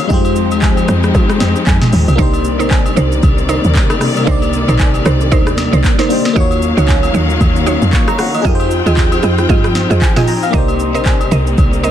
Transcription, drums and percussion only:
0.10 kick loud
0.10 shaker medium
0.25 high agogo medium
0.25 shaker medium
0.36 shaker loud
0.51 high agogo medium
0.51 shaker medium
0.62 kick medium
0.62 clap loud
0.62 low woodblock medium
0.62 shaker medium
0.77 high agogo medium
0.77 shaker soft
0.88 cross-stick medium
0.88 shaker loud
1.04 cross-stick medium
1.04 shaker medium
1.15 kick loud
1.15 high agogo medium
1.15 shaker medium
1.29 cross-stick loud
1.29 shaker medium
1.40 snare medium
1.40 high agogo medium
1.40 shaker loud
1.56 shaker medium
1.67 kick loud
1.67 clap loud
1.67 low woodblock medium
1.67 shaker medium
1.81 snare medium
1.81 mid tom loud
1.81 high agogo medium
1.81 shaker medium
1.93 open hi-hat medium
1.93 shaker medium
2.08 high agogo medium
2.08 shaker medium
2.19 kick loud
2.19 shaker medium
2.34 high agogo medium
2.34 shaker medium
2.45 shaker loud
2.60 high agogo medium
2.60 shaker medium
2.70 kick loud
2.70 clap loud
2.70 low woodblock medium
2.70 shaker medium
2.86 high agogo medium
2.86 shaker soft
2.97 shaker medium
3.12 shaker medium
3.23 kick loud
3.23 high agogo medium
3.23 shaker medium
3.38 shaker medium
3.49 high agogo medium
3.49 shaker loud
3.64 shaker medium
3.75 kick loud
3.75 clap loud
3.75 shaker medium
3.90 cross-stick medium
3.90 high agogo medium
3.90 shaker medium
4.01 cross-stick medium
4.01 open hi-hat medium
4.01 shaker loud
4.16 high agogo medium
4.16 shaker medium
4.27 kick loud
4.27 shaker medium
4.42 high agogo medium
4.42 shaker soft
4.53 shaker loud
4.69 high agogo medium
4.69 shaker medium
4.79 kick medium
4.79 clap loud
4.79 low woodblock medium
4.79 shaker medium
4.94 high agogo medium
4.94 shaker soft
5.06 cross-stick loud
5.06 shaker medium
5.21 shaker medium
5.32 kick loud
5.32 high agogo medium
5.32 shaker medium
5.47 cross-stick loud
5.47 shaker medium
5.58 snare medium
5.58 high agogo medium
5.58 shaker loud
5.73 shaker soft
5.84 kick loud
5.84 clap loud
5.84 shaker medium
5.99 snare medium
5.99 high agogo medium
5.99 shaker medium
6.10 open hi-hat medium
6.10 shaker loud
6.25 snare medium
6.25 high agogo medium
6.25 shaker medium
6.36 kick loud
6.36 shaker medium
6.51 high agogo medium
6.51 shaker soft
6.62 shaker medium
6.78 high agogo medium
6.78 shaker medium
6.88 kick loud
6.88 clap loud
6.88 low woodblock medium
6.88 shaker medium
7.03 high agogo medium
7.03 shaker soft
7.15 shaker medium
7.30 shaker medium
7.41 kick loud
7.41 high agogo medium
7.41 shaker medium
7.56 shaker medium
7.66 high agogo medium
7.66 shaker loud
7.82 shaker medium
7.93 kick loud
7.93 clap loud
7.93 shaker medium
8.08 cross-stick medium
8.08 high agogo medium
8.08 shaker medium
8.19 cross-stick loud
8.19 open hi-hat medium
8.19 shaker medium
8.34 high agogo medium
8.34 shaker medium
8.45 kick loud
8.45 shaker medium
8.60 high agogo medium
8.60 shaker soft
8.71 shaker loud
8.86 high agogo medium
8.86 shaker medium
8.97 kick medium
8.97 clap loud
8.97 shaker medium
9.12 high agogo medium
9.12 shaker soft
9.23 cross-stick loud
9.23 shaker loud
9.38 cross-stick medium
9.38 shaker medium
9.49 kick loud
9.49 high agogo medium
9.49 shaker medium
9.64 cross-stick loud
9.64 shaker medium
9.75 snare medium
9.75 high agogo medium
9.75 shaker loud
9.91 shaker medium
10.02 kick loud
10.02 clap loud
10.02 low woodblock medium
10.02 shaker medium
10.16 snare medium
10.16 mid tom loud
10.16 high agogo medium
10.16 shaker medium
10.28 open hi-hat medium
10.28 shaker medium
10.43 high agogo medium
10.43 shaker medium
10.54 kick loud
10.54 shaker medium
10.68 high agogo medium
10.68 shaker medium
10.80 shaker loud
10.95 high agogo medium
10.95 shaker medium
11.05 kick medium
11.05 clap loud
11.05 low woodblock medium
11.05 shaker medium
11.21 high agogo medium
11.21 shaker medium
11.32 shaker loud
11.47 shaker medium
11.58 kick loud
11.58 high agogo medium
11.58 shaker medium
11.73 shaker medium
11.84 high agogo medium
11.84 shaker loud

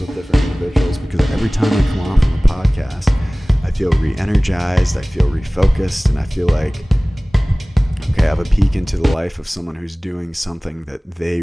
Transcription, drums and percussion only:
0.34 kick loud
0.34 snare loud
0.34 crash medium
0.76 kick loud
0.76 snare loud
1.19 kick loud
1.19 snare loud
1.19 crash medium
1.37 snare medium
1.63 snare loud
1.71 snare loud
1.80 kick loud
1.80 crash medium
2.05 closed hi-hat medium
2.22 kick loud
2.22 cross-stick loud
2.22 closed hi-hat medium
2.48 closed hi-hat loud
2.65 kick loud
2.65 closed hi-hat medium
2.90 closed hi-hat medium
3.07 kick loud
3.07 cross-stick loud
3.07 closed hi-hat medium
3.33 open hi-hat medium
3.49 kick loud
3.49 closed hi-hat medium
3.75 closed hi-hat medium
3.92 kick loud
3.92 cross-stick loud
3.92 closed hi-hat medium
4.17 closed hi-hat medium
4.35 kick loud
4.35 closed hi-hat medium
4.60 closed hi-hat medium
4.77 kick loud
4.77 cross-stick loud
4.77 closed hi-hat medium
5.03 closed hi-hat loud
5.20 kick loud
5.20 closed hi-hat medium
5.45 closed hi-hat medium
5.62 kick loud
5.62 cross-stick loud
5.62 closed hi-hat medium
5.88 closed hi-hat medium
6.06 kick loud
6.06 closed hi-hat medium
6.31 closed hi-hat medium
6.49 kick loud
6.49 cross-stick loud
6.49 closed hi-hat medium
6.74 closed hi-hat loud
6.91 kick loud
6.91 closed hi-hat medium
7.17 closed hi-hat medium
7.34 kick loud
7.34 cross-stick loud
7.34 closed hi-hat medium
7.60 closed hi-hat loud
7.77 kick loud
7.77 closed hi-hat medium
8.02 closed hi-hat medium
8.19 kick loud
8.19 cross-stick loud
8.19 closed hi-hat medium
8.45 closed hi-hat medium
8.62 kick loud
8.62 closed hi-hat medium
8.87 closed hi-hat medium
9.04 kick loud
9.04 snare loud
9.04 closed hi-hat medium

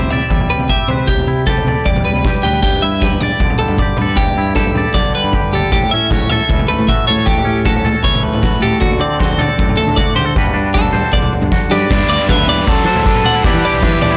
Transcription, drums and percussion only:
0.01 floor tom medium
0.11 floor tom medium
0.11 mid tom medium
0.30 kick loud
0.30 floor tom medium
0.40 mid tom medium
0.51 floor tom medium
0.60 floor tom medium
0.70 kick medium
0.70 mid tom medium
0.89 floor tom medium
0.89 mid tom medium
1.08 kick loud
1.08 floor tom medium
1.18 floor tom medium
1.47 kick medium
1.47 snare medium
1.47 floor tom medium
1.57 floor tom medium
1.67 floor tom medium
1.67 mid tom medium
1.86 kick loud
1.86 floor tom medium
1.96 floor tom medium
1.96 mid tom medium
2.06 floor tom medium
2.15 floor tom medium
2.25 kick loud
2.25 snare medium
2.25 mid tom medium
2.44 floor tom medium
2.44 mid tom medium
2.63 kick loud
2.63 floor tom medium
2.73 floor tom medium
3.02 kick medium
3.02 snare medium
3.02 floor tom medium
3.12 floor tom medium
3.21 floor tom medium
3.21 mid tom medium
3.40 kick loud
3.40 floor tom medium
3.50 mid tom medium
3.59 floor tom medium
3.68 floor tom medium
3.78 kick loud
3.78 mid tom medium
3.97 floor tom medium
3.97 mid tom medium
4.16 kick loud
4.16 floor tom medium
4.25 floor tom medium
4.55 kick loud
4.55 snare medium
4.55 floor tom medium
4.65 floor tom medium
4.75 floor tom medium
4.75 mid tom medium
4.94 kick loud
4.94 snare medium
5.33 kick loud
5.33 mid tom medium
5.53 floor tom medium
5.71 kick loud
5.71 floor tom medium
5.82 floor tom medium
6.11 kick loud
6.11 snare medium
6.11 floor tom medium
6.20 floor tom medium
6.31 floor tom medium
6.31 mid tom medium
6.49 kick loud
6.49 floor tom medium
6.59 mid tom medium
6.69 floor tom medium
6.79 floor tom medium
6.89 kick loud
6.89 mid tom medium
7.08 floor tom medium
7.08 mid tom medium
7.27 kick loud
7.27 floor tom medium
7.37 floor tom medium
7.65 kick loud
7.65 snare medium
7.65 floor tom medium
7.75 floor tom medium
7.85 floor tom medium
7.85 mid tom medium
8.04 kick loud
8.04 floor tom loud
8.14 floor tom medium
8.14 mid tom medium
8.24 floor tom medium
8.34 floor tom medium
8.43 kick loud
8.43 snare medium
8.43 mid tom medium
8.63 floor tom medium
8.63 mid tom medium
8.82 kick loud
8.82 floor tom medium
8.92 floor tom medium
9.20 kick medium
9.20 snare medium
9.20 floor tom medium
9.30 floor tom medium
9.40 floor tom medium
9.40 mid tom medium
9.59 kick loud
9.59 floor tom medium
9.69 mid tom medium
9.79 floor tom medium
9.88 floor tom medium
9.97 kick loud
9.97 mid tom medium
10.17 floor tom medium
10.17 mid tom medium
10.36 kick loud
10.36 floor tom medium
10.46 floor tom medium
10.75 kick loud
10.75 snare medium
10.75 floor tom medium
10.85 floor tom medium
10.94 floor tom medium
10.94 mid tom medium
11.13 kick loud
11.13 floor tom medium
11.23 floor tom medium
11.23 mid tom medium
11.33 floor tom medium
11.42 floor tom medium
11.52 kick loud
11.52 snare medium
11.72 snare medium
11.91 kick loud
11.91 floor tom medium
11.91 crash loud
12.29 kick loud
12.29 snare medium
12.29 floor tom medium
12.49 floor tom medium
12.67 kick loud
12.67 floor tom medium
12.95 floor tom medium
13.06 kick loud
13.15 mid tom medium
13.25 floor tom medium
13.25 mid tom medium
13.44 kick loud
13.44 floor tom medium
13.83 kick loud
13.83 snare medium
13.83 floor tom medium
14.02 floor tom loud
14.02 mid tom medium

